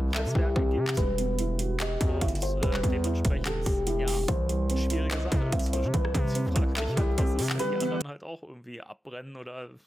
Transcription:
Already playing: 808-style bass C2, felt piano E3 G3 C4 E4 C5, grand piano B4
0.14 grand piano A4, felt piano E5, clap
0.25 808-style bass C3
0.35 808-style bass C2, felt piano E4, grand piano G4, kick
0.56 808-style bass C2, felt piano C4, grand piano G4, kick
0.77 808-style bass C3
0.88 clap
0.97 808-style bass E1, felt piano G3, grand piano B4, kick, closed hi-hat
1.18 felt piano B3, closed hi-hat
1.39 felt piano E4, closed hi-hat
1.59 felt piano F#4, closed hi-hat
1.80 felt piano G4, grand piano D#5, clap, closed hi-hat
2.01 808-style bass E2, felt piano F#4, kick, closed hi-hat
2.21 808-style bass G1, felt piano E4, grand piano E5, kick, closed hi-hat
2.28 closed hi-hat
2.35 closed hi-hat
2.42 grand piano C5, closed hi-hat
2.63 808-style bass E1, felt piano G3, grand piano B4, kick, closed hi-hat
2.74 clap
2.83 808-style bass E2, felt piano B3, kick, closed hi-hat
3.04 felt piano E4, closed hi-hat
3.25 808-style bass E1, kick, closed hi-hat
3.46 808-style bass D#1, felt piano G4, grand piano A4, clap, closed hi-hat
3.66 808-style bass E1, grand piano G4, kick, closed hi-hat
3.87 felt piano E4, grand piano G4, closed hi-hat
4.08 open hi-hat
4.28 808-style bass C2, felt piano E3, grand piano C5, kick, closed hi-hat
4.49 felt piano G3, closed hi-hat
4.70 felt piano C4, closed hi-hat
4.90 felt piano E4, closed hi-hat
5.11 felt piano C5, grand piano D#5, clap, closed hi-hat
5.32 808-style bass C3, felt piano E4, kick, closed hi-hat
5.52 808-style bass C2, felt piano C4, grand piano E5, kick, closed hi-hat
5.59 closed hi-hat
5.66 closed hi-hat
5.73 grand piano C5, closed hi-hat
5.84 808-style bass C3
5.94 808-style bass C2, felt piano E3, grand piano B4, kick, closed hi-hat
6.05 cross-stick
6.14 808-style bass C3, felt piano G3, kick, closed hi-hat
6.35 felt piano C4, closed hi-hat
6.46 808-style bass D#2
6.56 808-style bass C2, felt piano E4, kick, closed hi-hat
6.77 grand piano A4, felt piano E5, clap, closed hi-hat
6.88 808-style bass C3
6.97 808-style bass C2, felt piano E4, grand piano G4, kick, closed hi-hat
7.18 808-style bass C2, felt piano C4, grand piano G4, kick, closed hi-hat
7.39 808-style bass C3, open hi-hat
7.50 clap
7.59 analog synth pad E3 G3 B3 F#5, felt piano G3, grand piano B4, closed hi-hat
7.80 felt piano B3, closed hi-hat

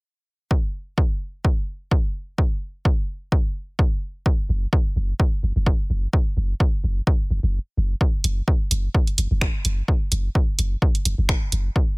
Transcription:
0.51 kick
0.98 kick
1.45 kick
1.91 kick
2.38 kick
2.85 kick
3.32 kick
3.79 kick
4.26 kick
4.49 sub bass F#1
4.73 kick
4.96 sub bass F#1
5.20 kick
5.43 sub bass F#1
5.56 sub bass F#1
5.66 kick
5.90 sub bass F#1
6.13 kick
6.37 sub bass F#1
6.60 kick
6.84 sub bass F#1
7.07 kick
7.30 sub bass F#1
7.43 sub bass F#1
7.77 sub bass F#1
8.01 kick
8.24 sub bass F#1, closed hi-hat
8.48 kick
8.71 sub bass F#1, closed hi-hat
8.95 kick
9.07 closed hi-hat
9.18 sub bass F#1, closed hi-hat
9.31 sub bass F#1
9.41 finger snap, kick
9.65 sub bass F#1, closed hi-hat
9.88 kick
10.12 sub bass F#1, closed hi-hat
10.35 kick
10.59 sub bass F#1, closed hi-hat
10.82 kick
10.95 closed hi-hat
11.05 sub bass F#1, closed hi-hat
11.18 sub bass F#1
11.29 finger snap, kick
11.52 sub bass F#1, closed hi-hat
11.76 kick

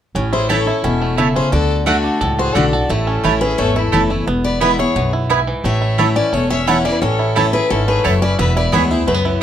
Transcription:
0.15 upright bass A1, steel-string acoustic guitar A2, five-string banjo C#4
0.33 five-string banjo E4, fiddle G#4, steel-string acoustic guitar C5
0.49 steel-string acoustic guitar E3 A3 C#4 E4 C#5, mandolin A3 E4 C#5 A5, five-string banjo A4, fiddle A4
0.67 steel-string acoustic guitar C#4 E4, five-string banjo E4
0.84 upright bass E1, steel-string acoustic guitar B2 A4, five-string banjo C#4, fiddle E4
1.02 five-string banjo A3
1.18 steel-string acoustic guitar C#3, mandolin A3 E4 C#5 A5, five-string banjo E4
1.35 five-string banjo C#4, fiddle G#4, steel-string acoustic guitar C5
1.52 upright bass D2, steel-string acoustic guitar D3 D5, five-string banjo F#4, fiddle A4
1.86 steel-string acoustic guitar D3 A3 D4 F#4 A4, mandolin A3 F#4 D5 F#5, five-string banjo A3, fiddle F#4
2.04 five-string banjo D4
2.21 upright bass C#2, steel-string acoustic guitar A2, five-string banjo A4
2.38 five-string banjo F#4, fiddle G#4, steel-string acoustic guitar C5
2.55 upright bass B1, steel-string acoustic guitar D3 A3 D4 F#4 D5, mandolin A3 F#4 D5 F#5, five-string banjo D4, fiddle A4
2.73 steel-string acoustic guitar D4 F#4, five-string banjo A4
2.89 upright bass A1, steel-string acoustic guitar A2 A4, five-string banjo A3, fiddle E4
3.07 five-string banjo C#4
3.23 upright bass A1, steel-string acoustic guitar E3 A3 C#4 E4, mandolin A3 E4 C#5 A5, five-string banjo E4
3.41 five-string banjo C#4, steel-string acoustic guitar C#4 E4 B4, fiddle G#4
3.58 upright bass G#1, steel-string acoustic guitar E2 C#5, five-string banjo A3, fiddle A4
3.76 fiddle E4, five-string banjo E4, steel-string acoustic guitar A4
3.92 upright bass F#1, steel-string acoustic guitar E3 A3 C#4 E4, mandolin A3 E4 C#5 A5, five-string banjo A4
4.10 five-string banjo A3, steel-string acoustic guitar C#4 E4
4.27 upright bass E1, steel-string acoustic guitar E2, five-string banjo B3
4.44 fiddle B4, steel-string acoustic guitar D5
4.61 steel-string acoustic guitar E3 G#3 B3 E4 E5, mandolin B3 E4 B4 G#5, five-string banjo B3, fiddle B4
4.79 steel-string acoustic guitar B3 E4 C#5, five-string banjo E4, fiddle G#4
4.95 upright bass B1, steel-string acoustic guitar F#2, five-string banjo B3
5.13 five-string banjo E4
5.30 steel-string acoustic guitar G#2, mandolin B3 E4 B4 G#5, five-string banjo E4
5.47 five-string banjo E3
5.64 upright bass A1, steel-string acoustic guitar A2 E5, five-string banjo A3, fiddle C#5
5.82 five-string banjo E4
5.98 steel-string acoustic guitar E3 A3 C#4 E4, mandolin A3 E4 C#5 A5, five-string banjo A3
6.16 five-string banjo C#4, steel-string acoustic guitar C#4 E4 D5, fiddle B4
6.33 upright bass E1, steel-string acoustic guitar E2 C#5, five-string banjo A3, fiddle A4
6.50 five-string banjo C#4, fiddle C#5, steel-string acoustic guitar E5
6.67 steel-string acoustic guitar E3 A3 C#4 E4 F#5, mandolin A3 E4 C#5 A5, five-string banjo E4, fiddle C#5
6.85 five-string banjo E3, steel-string acoustic guitar C#4 E4 D5, fiddle B4
7.01 upright bass A1, steel-string acoustic guitar A2 C#5, five-string banjo C#4, fiddle A4
7.19 five-string banjo E4
7.36 steel-string acoustic guitar E3 A3 C#4 E4, mandolin A3 E4 C#5 A5, five-string banjo A4
7.53 steel-string acoustic guitar C#4 E4 B4, five-string banjo E4, fiddle G#4
7.70 upright bass G#1, steel-string acoustic guitar G#2 A4, five-string banjo C#4, fiddle E4
7.88 five-string banjo A3, fiddle G#4, steel-string acoustic guitar B4
8.04 upright bass F#1, steel-string acoustic guitar F#2 C#5, mandolin A3 E4 C#5 A5, five-string banjo E4, fiddle A4
8.22 five-string banjo C#4, fiddle B4, steel-string acoustic guitar D5
8.39 upright bass E1, steel-string acoustic guitar E2 E5, five-string banjo B3, fiddle B4
8.56 five-string banjo E4, fiddle B4, steel-string acoustic guitar D5
8.72 upright bass D2, steel-string acoustic guitar E3 G#3 B3 E4 C#5, mandolin B3 E4 B4 G#5, five-string banjo B3, fiddle G#4
8.90 steel-string acoustic guitar B3 E4 C5, five-string banjo E4, fiddle G#4
9.07 upright bass C#2, steel-string acoustic guitar F#2 B4, five-string banjo A3, fiddle G#4
9.14 five-string banjo B3
9.25 fiddle C#4, five-string banjo E4, steel-string acoustic guitar E4

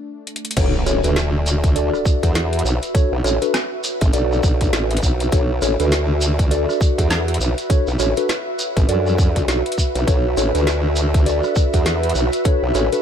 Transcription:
Already playing: analog synth pad A3 D4
0.27 closed hi-hat
0.36 closed hi-hat
0.45 closed hi-hat
0.51 closed hi-hat
0.57 wobble bass B1, tine electric piano D4 F#4 A4 C#5, ambient pad F#4, kick, closed hi-hat, crash, impact, shekere
0.80 ambient pad E5
0.86 wobble bass A1, tine electric piano D4 F#4 A4 C#5, cross-stick, closed hi-hat, shekere
1.03 wobble bass D2, tine electric piano D4 F#4 A4 B4, ambient pad B4, closed hi-hat, shekere
1.16 snare, closed hi-hat, shekere
1.46 closed hi-hat, shekere
1.64 kick, closed hi-hat, shekere
1.75 tine electric piano D4 F#4 A4 D5, closed hi-hat, shekere
1.93 cross-stick, shekere
2.05 kick, shekere
2.23 wobble bass E2, kick, closed hi-hat, shekere
2.35 snare, closed hi-hat, shekere
2.53 closed hi-hat
2.59 closed hi-hat
2.65 wobble bass B1, shekere
2.82 closed hi-hat, shekere
2.95 tine electric piano D4 F#4 A4 C#5, kick, closed hi-hat, shekere
3.12 wobble bass B1
3.24 wobble bass A1, tine electric piano D4 F#4 A4 C#5, cross-stick, closed hi-hat, shekere
3.42 tine electric piano D4 F#4 A4 B4, closed hi-hat, shekere
3.54 snare, closed hi-hat, shekere
3.84 closed hi-hat, shekere
4.01 wobble bass A1, kick, closed hi-hat, shekere
4.13 wobble bass B1, tine electric piano D4 F#4 A4 D5, closed hi-hat, shekere
4.32 shekere
4.43 wobble bass B1, kick, shekere
4.61 kick, closed hi-hat, shekere
4.73 wobble bass A1, snare, closed hi-hat, shekere
4.91 closed hi-hat
4.97 closed hi-hat
5.03 wobble bass B1, kick, shekere
5.20 closed hi-hat, shekere
5.32 wobble bass B1, tine electric piano D4 F#4 A4 C#5, kick, closed hi-hat, shekere
5.62 wobble bass A1, tine electric piano D4 F#4 A4 C#5, cross-stick, closed hi-hat, shekere
5.80 wobble bass D2, tine electric piano D4 F#4 A4 B4, closed hi-hat, shekere
5.92 snare, closed hi-hat, shekere
6.21 closed hi-hat, shekere
6.39 kick, closed hi-hat, shekere
6.51 tine electric piano D4 F#4 A4 D5, closed hi-hat, shekere
6.69 cross-stick, shekere
6.81 kick, shekere
6.98 wobble bass E2, kick, closed hi-hat, shekere
7.10 snare, closed hi-hat, shekere
7.28 closed hi-hat
7.34 closed hi-hat
7.40 wobble bass B1, shekere
7.58 closed hi-hat, shekere
7.70 tine electric piano D4 F#4 A4 C#5, kick, closed hi-hat, shekere
7.87 wobble bass B1, shekere
7.99 wobble bass A1, tine electric piano D4 F#4 A4 C#5, cross-stick, closed hi-hat, shekere
8.17 tine electric piano D4 F#4 A4 B4, closed hi-hat, shekere
8.29 snare, closed hi-hat, shekere
8.59 closed hi-hat, shekere
8.77 wobble bass A1, kick, closed hi-hat, shekere
8.88 wobble bass F#2, tine electric piano D4 F#4 A4 D5, closed hi-hat, shekere
9.07 shekere
9.18 kick, shekere
9.36 kick, closed hi-hat, shekere
9.48 wobble bass B1, snare, closed hi-hat, shekere
9.66 closed hi-hat
9.72 closed hi-hat
9.78 kick, shekere
9.95 wobble bass B1, closed hi-hat, shekere
10.07 wobble bass B1, tine electric piano D4 F#4 A4 C#5, kick, closed hi-hat, shekere
10.37 wobble bass A1, tine electric piano D4 F#4 A4 C#5, cross-stick, closed hi-hat, shekere
10.55 wobble bass D2, tine electric piano D4 F#4 A4 B4, closed hi-hat, shekere
10.67 snare, closed hi-hat, shekere
10.96 closed hi-hat, shekere
11.14 kick, closed hi-hat, shekere
11.26 tine electric piano D4 F#4 A4 D5, closed hi-hat, shekere
11.43 cross-stick, shekere
11.56 kick, shekere
11.73 wobble bass E2, kick, closed hi-hat, shekere
11.86 snare, closed hi-hat, shekere
12.03 closed hi-hat
12.09 closed hi-hat
12.15 wobble bass B1, shekere
12.32 closed hi-hat, shekere
12.45 tine electric piano D4 F#4 A4 C#5, kick, closed hi-hat, shekere
12.63 wobble bass B1
12.75 wobble bass A1, tine electric piano D4 F#4 A4 C#5, cross-stick, closed hi-hat, shekere
12.93 tine electric piano D4 F#4 A4 B4, closed hi-hat, shekere

